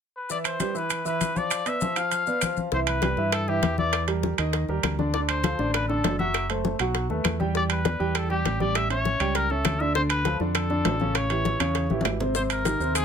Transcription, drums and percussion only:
0.30 high conga, maracas
0.44 high conga, high timbale, claves, maracas
0.60 high conga, high timbale, maracas
0.75 high conga, maracas
0.90 high conga, high timbale, claves, maracas
1.06 high conga, maracas
1.21 high conga, high timbale, maracas
1.36 high conga, maracas
1.51 high conga, high timbale, claves, maracas
1.66 high conga, high timbale, maracas
1.81 high conga, maracas
1.96 high timbale, claves, maracas
2.11 high conga, high timbale, maracas
2.27 high conga, maracas
2.41 high conga, high timbale, claves, maracas
2.57 high conga, maracas
2.72 high bongo, high conga
2.87 high conga, high timbale, claves
3.02 high bongo, high conga, high timbale
3.17 high bongo, high conga
3.32 high bongo, high conga, high timbale, claves
3.48 high bongo, high conga
3.63 high bongo, low bongo, high conga, high timbale
3.78 high bongo, high conga
3.93 high bongo, high conga, high timbale, claves
4.08 high bongo, high conga, high timbale
4.23 high bongo, high conga
4.38 high timbale, claves
4.53 high bongo, high conga, high timbale
4.69 high bongo, high conga
4.83 high bongo, low bongo, high conga, high timbale, claves
4.99 high bongo, high conga
5.14 high bongo, high conga
5.29 high conga, high timbale, claves
5.44 high bongo, high conga, high timbale
5.59 high bongo, high conga
5.74 high bongo, high conga, high timbale, claves
5.89 high bongo, high conga
6.04 high bongo, low bongo, high conga, high timbale, low timbale
6.19 high bongo, high conga
6.34 high bongo, high conga, high timbale, claves
6.50 high bongo, high conga, high timbale
6.65 high bongo, high conga
6.79 high timbale, claves
6.95 high bongo, high conga, high timbale
7.10 high bongo, high conga
7.24 high bongo, low bongo, high conga, high timbale, claves
7.40 high bongo, high conga
7.55 high bongo, high conga
7.70 high conga, high timbale, claves
7.85 high bongo, high conga, high timbale
8.00 high bongo, high conga
8.15 high bongo, high conga, high timbale, claves
8.30 high bongo, high conga
8.45 high bongo, low bongo, high conga, high timbale
8.60 high bongo, high conga
8.75 high bongo, high conga, high timbale, claves
8.90 high bongo, high conga, high timbale
9.05 high bongo, high conga
9.20 high timbale, claves
9.35 high bongo, high conga, high timbale
9.50 high bongo, high conga
9.65 high bongo, low bongo, high conga, high timbale, claves
9.80 high bongo
9.95 high bongo, high conga
10.09 high conga, high timbale, claves
10.25 high bongo, high conga, high timbale
10.40 high bongo, high conga
10.55 high bongo, high conga, high timbale, claves
10.70 high bongo, high conga
10.85 high bongo, low bongo, high conga, high timbale, low timbale
11.00 high bongo, high conga
11.15 high bongo, high conga, high timbale, claves
11.30 high bongo, high conga, high timbale
11.45 high bongo, high conga
11.60 high timbale, claves
11.75 high bongo, high conga, high timbale
11.90 high bongo, high conga
12.01 high conga
12.05 high bongo, low bongo, high timbale, low timbale, claves
12.20 high bongo, low conga
12.35 high bongo, high conga, maracas
12.50 high conga, high timbale, claves, maracas
12.65 high bongo, high conga, high timbale, maracas
12.80 high bongo, high conga, maracas
12.95 high bongo, high conga, high timbale, claves, maracas

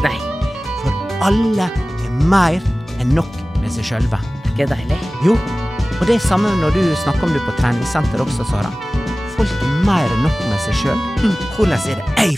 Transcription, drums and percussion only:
0.09 cross-stick, shekere
0.19 closed hi-hat, high conga, shekere
0.41 kick, cross-stick, shekere
0.64 cross-stick, closed hi-hat, shekere
0.85 kick, muted conga, high conga, shekere
1.09 cross-stick, closed hi-hat, shekere
1.22 shekere
1.31 kick, muted conga, shekere
1.43 cross-stick, shekere
1.53 closed hi-hat, muted conga, shekere
1.75 kick, high conga, shekere
1.88 cross-stick, shekere
1.97 closed hi-hat, shekere
2.20 kick, cross-stick, shekere
2.43 cross-stick, closed hi-hat, high conga
2.65 kick, muted conga, shekere
2.88 cross-stick, closed hi-hat, high conga, shekere
3.10 kick, muted conga, shekere
3.23 cross-stick, shekere
3.32 closed hi-hat, muted conga, low conga, shekere
3.55 kick, high conga, low conga, shekere
3.67 cross-stick, shekere
3.77 closed hi-hat, high conga
4.00 kick, snare, muted conga, shekere
4.23 high tom, shekere
4.35 high tom, shekere
4.45 kick, mid tom, muted conga, high conga, shekere
4.67 floor tom, shekere
4.79 floor tom, shekere
4.89 kick, crash, shekere
5.02 snare, shekere
5.13 muted conga
5.34 kick, snare, high conga, shekere
5.46 snare, shekere
5.58 shekere
5.78 kick, snare, muted conga, shekere
5.91 snare
6.02 snare, high conga, shekere
6.24 kick, snare, muted conga, shekere
6.37 snare
6.46 snare, high conga, shekere
6.61 shekere
6.69 kick, muted conga, shekere
6.82 snare, shekere
6.92 muted conga, low conga, shekere
7.14 kick, snare, high conga, low conga, shekere
7.26 snare, shekere
7.37 high conga, shekere
7.49 snare
7.59 kick, snare, shekere
7.71 snare
7.81 snare, shekere
8.03 kick, snare, muted conga, high conga, shekere
8.16 snare
8.27 snare, shekere
8.39 shekere
8.48 kick, muted conga, shekere
8.61 snare, shekere
8.71 muted conga, shekere
8.93 kick, high conga, shekere
9.06 snare, shekere
9.16 shekere
9.28 snare
9.38 kick, snare, shekere
9.51 snare
9.61 snare, high conga, shekere
9.83 kick, snare, muted conga, shekere
9.96 snare
10.05 snare, high conga, shekere
10.18 shekere
10.28 kick, shekere
10.40 snare, shekere
10.50 muted conga, low conga, shekere
10.72 kick, snare, high conga, low conga, shekere
10.85 snare
10.94 high conga, shekere
11.17 kick, snare, muted conga, shekere
11.30 snare
11.40 snare, shekere
11.53 shekere
11.62 kick, snare, muted conga, high conga, shekere
11.74 snare
11.85 snare, shekere
12.07 kick, muted conga, shekere
12.19 snare, shekere

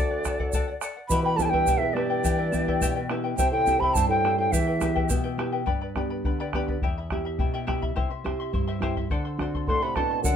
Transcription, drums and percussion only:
0.25 bombo rim, bombo low, shaker
0.40 bombo low
0.53 bombo low, shaker
0.81 bombo rim, shaker
1.10 bombo low, shaker
1.39 bombo low, shaker
1.53 bombo low
1.67 bombo low, shaker
1.97 bombo rim
2.25 bombo low, shaker
2.53 bombo low, shaker
2.68 bombo low
2.81 bombo low, shaker
3.09 bombo rim
3.38 bombo low, shaker
3.67 bombo low, shaker
3.81 bombo low
3.95 bombo low, shaker
4.25 bombo rim
4.53 bombo low, shaker
4.81 bombo rim, bombo low, shaker
4.96 bombo low
5.10 bombo low, shaker
5.39 bombo rim
5.67 bombo low
5.96 bombo rim, bombo low
6.24 bombo low
6.53 bombo rim, bombo low
6.68 bombo low
6.82 bombo low
7.10 bombo rim, bombo low
7.39 bombo low
7.68 bombo rim, bombo low
7.83 bombo low
7.97 bombo low
8.26 bombo rim, bombo low
8.54 bombo low
8.82 bombo rim, bombo low
8.97 bombo low
9.10 bombo low
9.39 bombo rim, bombo low
9.54 bombo low
9.67 bombo low
9.96 bombo rim, bombo low
10.24 bombo low, shaker

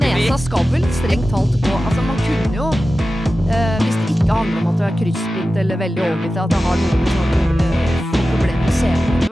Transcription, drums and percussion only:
0.01 kick, ride
0.28 kick, snare, ride
0.56 snare, ride
0.83 kick, ride
1.10 kick, ride
1.37 ride
1.64 snare, ride
1.91 kick, ride
2.18 ride
2.33 snare
2.45 kick, ride
2.72 snare, ride
2.99 kick, ride
3.26 kick, ride
3.53 ride
3.80 snare, ride
4.07 ride
4.21 kick
6.51 kick, open hi-hat, crash
6.79 open hi-hat
6.92 kick
7.06 snare, open hi-hat
7.33 kick, open hi-hat
7.59 kick, open hi-hat
7.86 open hi-hat
8.13 snare, open hi-hat
8.40 kick, open hi-hat
8.68 kick, open hi-hat
8.95 open hi-hat
9.08 kick
9.21 snare, open hi-hat

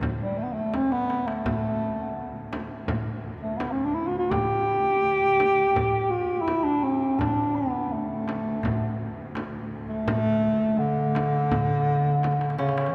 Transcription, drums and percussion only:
0.01 darbuka dum, frame drum
0.38 darbuka ka
0.74 darbuka tek, frame drum
0.92 darbuka ka
1.10 darbuka tek
1.28 darbuka ka
1.46 darbuka dum, frame drum
2.53 darbuka tek, frame drum
2.88 frame drum, darbuka dum
3.60 darbuka tek, frame drum
3.97 darbuka ka
4.31 frame drum, darbuka dum
5.40 frame drum
5.76 darbuka dum, frame drum
6.48 darbuka tek, frame drum
6.83 darbuka ka
7.19 darbuka dum, frame drum
8.28 darbuka tek, frame drum
8.63 darbuka dum, frame drum
9.35 darbuka tek, frame drum
10.08 darbuka dum, frame drum
10.25 darbuka ka
10.98 darbuka ka
11.15 darbuka tek, frame drum
11.52 frame drum, darbuka dum
11.70 darbuka ka
11.88 darbuka ka
12.23 darbuka tek, frame drum
12.32 darbuka ka
12.41 darbuka tek
12.50 darbuka ka
12.59 darbuka tek
12.69 darbuka ka
12.78 darbuka tek
12.86 darbuka ka

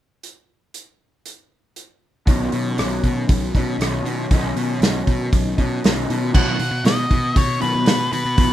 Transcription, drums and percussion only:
0.23 closed hi-hat
0.74 closed hi-hat
1.26 closed hi-hat
1.76 closed hi-hat
2.27 kick, open hi-hat
2.52 open hi-hat
2.78 cross-stick, open hi-hat
3.04 kick, open hi-hat
3.29 kick, open hi-hat
3.55 kick, open hi-hat
3.81 cross-stick, open hi-hat
4.06 open hi-hat
4.31 kick, open hi-hat
4.57 open hi-hat
4.82 snare, open hi-hat
5.07 kick, open hi-hat
5.33 kick, open hi-hat
5.58 kick, open hi-hat
5.84 snare, open hi-hat
6.10 open hi-hat
6.35 kick, crash
6.59 open hi-hat
6.85 snare, open hi-hat
7.11 kick, open hi-hat
7.36 kick, open hi-hat
7.61 open hi-hat
7.86 snare, open hi-hat
8.13 open hi-hat
8.38 kick, open hi-hat

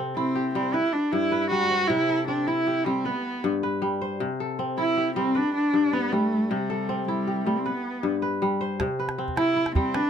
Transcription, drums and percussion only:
8.80 calabash thump, calabash click
9.09 calabash click
9.19 calabash click
9.28 calabash thump
9.37 calabash click
9.66 calabash click
9.75 calabash thump, calabash click
9.94 calabash click

